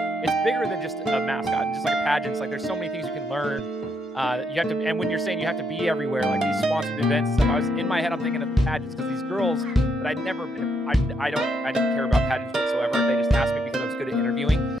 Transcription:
Already playing: steel-string acoustic guitar F3 A3 D#4 F4, resonator guitar played with a steel bar F5
0.25 steel-string acoustic guitar F2 D#4, resonator guitar played with a steel bar G5
0.65 steel-string acoustic guitar F4
1.05 steel-string acoustic guitar A3, resonator guitar played with a steel bar F5
1.44 steel-string acoustic guitar F2, resonator guitar played with a steel bar G5
1.84 steel-string acoustic guitar D#4, resonator guitar played with a steel bar F5
2.25 steel-string acoustic guitar A3
2.63 steel-string acoustic guitar F2 D#4
3.03 steel-string acoustic guitar F4
3.44 steel-string acoustic guitar A3
3.83 steel-string acoustic guitar F2
4.23 steel-string acoustic guitar D#4
4.64 steel-string acoustic guitar A3
5.02 steel-string acoustic guitar F2 D#4
5.41 steel-string acoustic guitar F4
5.79 steel-string acoustic guitar A3
6.19 steel-string acoustic guitar G2, resonator guitar played with a steel bar G5
6.41 resonator guitar played with a steel bar F5
6.58 steel-string acoustic guitar A2
6.63 resonator guitar played with a steel bar D#5
6.82 resonator guitar played with a steel bar C5
7.00 steel-string acoustic guitar A#2, resonator guitar played with a steel bar G4
7.38 steel-string acoustic guitar C3 E3 A#3 C4, resonator guitar played with a steel bar E4, kick
7.79 steel-string acoustic guitar C4
8.20 steel-string acoustic guitar A#3
8.57 steel-string acoustic guitar C3, kick
8.98 steel-string acoustic guitar C4
9.38 steel-string acoustic guitar A#3
9.76 steel-string acoustic guitar C3 C4, kick
10.17 steel-string acoustic guitar E4
10.58 steel-string acoustic guitar A#3
10.94 steel-string acoustic guitar C3, kick
11.36 steel-string acoustic guitar C4, resonator guitar played with a steel bar C5 E5
11.75 steel-string acoustic guitar A#3, resonator guitar played with a steel bar C5 E5
12.13 steel-string acoustic guitar C3 C4, resonator guitar played with a steel bar C5 E5, kick
12.54 steel-string acoustic guitar E4, resonator guitar played with a steel bar A#4 D5
12.93 steel-string acoustic guitar A#3, resonator guitar played with a steel bar A#4 D5
13.31 steel-string acoustic guitar C3, resonator guitar played with a steel bar A#4 D5, kick
13.74 steel-string acoustic guitar C4, resonator guitar played with a steel bar C5
14.12 steel-string acoustic guitar A#3
14.49 steel-string acoustic guitar C3 C4, kick

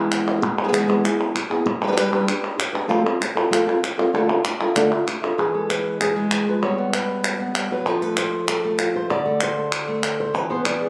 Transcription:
Already playing: nylon-string guitar E3 G#3 B3 E4
0.12 nylon-string guitar B3, clap
0.42 muted nylon-string guitar stroke
0.64 nylon-string guitar G#3 B3 E4 G#4
0.68 nylon-string guitar G#3 B3 E4 G#4
0.72 nylon-string guitar E3 G#3 B3 E4 G#4, clap
0.88 nylon-string guitar E3 G#3 B3 E4 G#4, clap
1.03 nylon-string guitar B3 E4 G#4, clap
1.34 muted nylon-string guitar stroke, clap
1.50 nylon-string guitar B3 E4 G#4
1.66 muted nylon-string guitar stroke
1.83 nylon-string guitar G3 D4 G4 B4
1.87 nylon-string guitar G3 D4 G4 B4
1.92 nylon-string guitar G3 D4 G4 B4
1.97 nylon-string guitar G3 D4 G4 B4, clap
2.11 nylon-string guitar G3 D4 G4 B4, clap
2.28 nylon-string guitar D4 G4, clap
2.44 clap
2.58 muted nylon-string guitar stroke, clap
2.73 nylon-string guitar D4 G4 B4, clap
2.88 nylon-string guitar F3 A3 C4 F4 A4
3.04 nylon-string guitar C4 A4, clap
3.20 muted nylon-string guitar stroke, clap
3.35 nylon-string guitar C4 F4 A4
3.50 nylon-string guitar F3 A3 C4 F4 A4, clap
3.67 nylon-string guitar C4 F4 A4, clap
3.82 muted nylon-string guitar stroke, clap
3.98 nylon-string guitar C4 F4 A4
4.13 nylon-string guitar D3 A3 D4 F4 A4 E5
4.29 nylon-string guitar D4 F4 A4 E5, clap
4.44 muted nylon-string guitar stroke, clap
4.60 nylon-string guitar D4 F4 A4 E5
4.75 nylon-string guitar D3 A3 D4 F4 A4 E5, clap
4.91 nylon-string guitar D4 F4 A4 E5, clap
5.07 muted nylon-string guitar stroke, clap
5.22 nylon-string guitar D4 F4 A4 E5, clap
5.38 nylon-string guitar E3 G#4, clap
5.54 nylon-string guitar G#3 A4
5.69 nylon-string guitar B4, clap
6.01 nylon-string guitar G#4, clap
6.16 nylon-string guitar G#3
6.31 nylon-string guitar E3, clap
6.46 nylon-string guitar F3 B4
6.62 nylon-string guitar G3 B3 G4 C#5
6.78 nylon-string guitar B3
6.93 nylon-string guitar B4, clap
7.24 clap
7.40 nylon-string guitar B3
7.55 nylon-string guitar G3, clap
7.71 nylon-string guitar F#3 B4
7.86 nylon-string guitar F3 A4
8.02 nylon-string guitar A3 B4
8.17 nylon-string guitar C5, clap
8.48 nylon-string guitar A4, clap
8.64 nylon-string guitar A3
8.79 nylon-string guitar F4, clap
8.96 nylon-string guitar C5
9.10 nylon-string guitar D3 D5
9.25 nylon-string guitar A3
9.41 nylon-string guitar C5, clap
9.57 nylon-string guitar A4
9.72 clap
9.88 nylon-string guitar A3
10.03 clap
10.20 nylon-string guitar C5
10.34 nylon-string guitar E3 B4
10.50 nylon-string guitar B3 C5
10.65 nylon-string guitar D5, clap
10.81 nylon-string guitar G#4

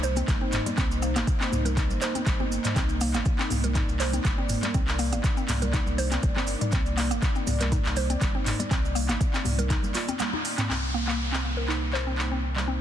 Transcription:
Already playing: sub bass C2, analog synth pad A#3 D#4 C5
0.03 synth arpeggio sound C5, muted conga, low conga, maracas
0.16 synth arpeggio sound C4, closed hi-hat, high conga, maracas
0.28 sub bass G1, kick, clap, closed hi-hat, low conga, maracas
0.41 synth arpeggio sound C4, muted conga
0.52 clap, mid tom, maracas
0.66 synth arpeggio sound G3, closed hi-hat, high conga, maracas
0.77 sub bass C2, synth arpeggio sound C4, kick, clap, closed hi-hat, muted conga, maracas
0.91 maracas
1.02 synth arpeggio sound A#3, maracas
1.16 sub bass G1, synth arpeggio sound A#3, clap, closed hi-hat, high conga, maracas
1.27 kick, closed hi-hat, muted conga, maracas
1.41 synth arpeggio sound C4, clap, maracas
1.52 sub bass C2, mid tom, high conga, maracas
1.65 synth arpeggio sound A#4, closed hi-hat, muted conga, low conga, maracas
1.77 synth arpeggio sound D#4, kick, clap, closed hi-hat, high conga, maracas
1.90 sub bass G1, low conga, maracas
2.01 synth arpeggio sound C5, clap, muted conga, high conga, maracas
2.15 synth arpeggio sound C4, closed hi-hat, high conga, maracas
2.27 sub bass G1, kick, clap, closed hi-hat, low conga, maracas
2.40 synth arpeggio sound C4, muted conga, high conga
2.52 maracas
2.64 synth arpeggio sound G3, clap, closed hi-hat, mid tom, maracas
2.76 sub bass C2, synth arpeggio sound C4, analog synth pad D5, kick, clap, closed hi-hat, muted conga, maracas
2.89 maracas
3.01 synth arpeggio sound A#3, open hi-hat, maracas
3.14 sub bass G1, synth arpeggio sound A#3, clap, closed hi-hat, high conga, maracas
3.25 kick, closed hi-hat, muted conga, maracas
3.39 synth arpeggio sound C4, clap, maracas
3.50 sub bass C2, mid tom, open hi-hat, high conga, maracas
3.64 synth arpeggio sound A#4, closed hi-hat, muted conga, low conga, maracas
3.75 synth arpeggio sound D#4, kick, clap, closed hi-hat, mid tom, maracas
3.89 sub bass C2, maracas
4.00 synth arpeggio sound C5, clap, open hi-hat, muted conga, low conga, maracas
4.13 synth arpeggio sound C4, closed hi-hat, high conga, maracas
4.25 sub bass G1, kick, clap, closed hi-hat, low conga, maracas
4.38 synth arpeggio sound C4, muted conga
4.49 mid tom, open hi-hat, maracas
4.63 synth arpeggio sound G3, clap, closed hi-hat, high conga, maracas
4.74 sub bass C2, synth arpeggio sound C4, kick, closed hi-hat, muted conga, maracas
4.88 clap, maracas
4.99 synth arpeggio sound A#3, open hi-hat, maracas
5.13 sub bass G1, synth arpeggio sound A#3, closed hi-hat, high conga, maracas
5.24 kick, clap, closed hi-hat, maracas
5.37 synth arpeggio sound C4, maracas
5.49 sub bass C2, clap, mid tom, open hi-hat, high conga, maracas
5.62 synth arpeggio sound A#4, closed hi-hat, muted conga, low conga, maracas
5.73 synth arpeggio sound D#4, kick, clap, closed hi-hat, high conga, maracas
5.86 sub bass C2, low conga, maracas
5.97 synth arpeggio sound C5, open hi-hat, muted conga, high conga, maracas
6.11 synth arpeggio sound C4, clap, closed hi-hat, high conga, maracas
6.22 sub bass G1, kick, closed hi-hat, low conga, maracas
6.36 synth arpeggio sound C4, clap, muted conga, high conga
6.47 open hi-hat, maracas
6.61 synth arpeggio sound G3, closed hi-hat, mid tom, maracas
6.72 sub bass C2, synth arpeggio sound C4, kick, clap, closed hi-hat, muted conga, maracas
6.86 maracas
6.97 synth arpeggio sound A#3, clap, open hi-hat, maracas
7.11 sub bass G1, synth arpeggio sound A#3, closed hi-hat, high conga, maracas
7.22 kick, clap, closed hi-hat, muted conga, maracas
7.35 synth arpeggio sound C4, maracas
7.47 sub bass C2, mid tom, open hi-hat, high conga, maracas
7.61 synth arpeggio sound A#4, clap, closed hi-hat, muted conga, low conga, maracas
7.72 synth arpeggio sound D#4, kick, closed hi-hat, mid tom, maracas
7.85 sub bass C2, clap, maracas
7.96 synth arpeggio sound C5, open hi-hat, muted conga, low conga, maracas
8.10 synth arpeggio sound C4, closed hi-hat, high conga, maracas
8.21 sub bass G1, kick, clap, closed hi-hat, low conga, maracas
8.35 synth arpeggio sound C4, muted conga
8.46 clap, mid tom, open hi-hat, maracas
8.59 synth arpeggio sound G3, closed hi-hat, high conga, maracas
8.71 sub bass C2, synth arpeggio sound C4, kick, clap, closed hi-hat, muted conga, maracas
8.85 maracas
8.95 synth arpeggio sound A#3, open hi-hat, maracas
9.09 sub bass G1, synth arpeggio sound A#3, clap, closed hi-hat, high conga, maracas
9.21 kick, closed hi-hat, muted conga, maracas
9.34 synth arpeggio sound C4, clap, maracas
9.45 sub bass C2, mid tom, open hi-hat, high conga, maracas
9.58 synth arpeggio sound A#4, closed hi-hat, muted conga, low conga, maracas
9.70 synth arpeggio sound D#4, kick, clap, closed hi-hat, high conga, maracas
9.83 sub bass G1, low conga, maracas
9.94 synth arpeggio sound F4, clap, open hi-hat, muted conga, high conga, maracas
10.08 synth arpeggio sound C4, closed hi-hat, high conga, maracas
10.19 synth arpeggio sound A#3, clap, closed hi-hat, low conga, maracas
10.33 synth arpeggio sound D#4, muted conga, high conga
10.45 open hi-hat, maracas
10.58 synth arpeggio sound C4, clap, closed hi-hat, mid tom, maracas
10.69 sub bass C2, analog synth pad A#3 D#4 C5, synth arpeggio sound C4, clap, downlifter
10.94 synth arpeggio sound A#3
11.08 synth arpeggio sound A#3, clap
11.32 synth arpeggio sound C4, clap
11.57 synth arpeggio sound A#4
11.68 synth arpeggio sound D#4, clap
11.93 synth arpeggio sound C5, clap
12.07 synth arpeggio sound C4
12.18 clap
12.32 synth arpeggio sound C4
12.56 synth arpeggio sound G3, clap
12.68 synth arpeggio sound C4

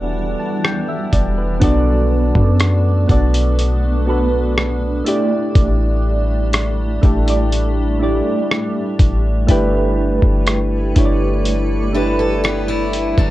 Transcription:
Already playing: 808-style bass E1, ambient pad E3 G3 D4 F#5, synth keys B3 E4 F#4 G4 A4 D5
0.39 synth keys A5
0.64 synth keys G5, cross-stick
0.88 synth keys E5
1.12 808-style bass E1, synth keys D5, kick, closed hi-hat
1.38 synth keys B4
1.60 808-style bass B1, ambient pad A3 B3, synth keys B3 D4 F#4 A4 D5, kick, closed hi-hat
2.35 808-style bass F#2, kick
2.60 cross-stick, closed hi-hat
3.07 808-style bass B1, synth keys B3 D4 F#4 A4, kick, closed hi-hat
3.11 synth keys D5
3.34 closed hi-hat
3.59 closed hi-hat
4.06 synth keys B3 D4 F#4 A4
4.10 synth keys B4
4.58 cross-stick
5.04 ambient pad G3 A3, synth keys A3 D4 E4 G4, closed hi-hat
5.08 synth keys D5
5.55 808-style bass A1, kick, closed hi-hat
6.53 cross-stick, closed hi-hat
7.01 808-style bass A1, synth keys A3 D4 E4 G4 A4, kick, closed hi-hat
7.26 synth keys A3 D4 E4 G4, closed hi-hat
7.30 synth keys D5
7.53 closed hi-hat
7.99 synth keys A3 D4 E4 G4 D5
8.52 cross-stick
9.00 808-style bass A1, kick, closed hi-hat
9.47 808-style bass G1, synth keys A3 D4 E4 G4, ambient pad E4 A4 B4, kick, closed hi-hat
9.51 synth keys B4
10.22 808-style bass G1, kick
10.47 cross-stick, closed hi-hat
10.95 808-style bass G1, synth keys A3 D4 E4 G4 C#5, kick, closed hi-hat
11.05 synth keys D5
11.46 closed hi-hat
11.93 synth keys A3 D4 E4 G4, steel-string acoustic guitar D4 B4
11.97 synth keys B4
12.19 steel-string acoustic guitar A4
12.44 steel-string acoustic guitar B3 G4, cross-stick
12.68 steel-string acoustic guitar G3 E4
12.93 closed hi-hat
13.17 808-style bass G1, steel-string acoustic guitar F#3 D4, kick

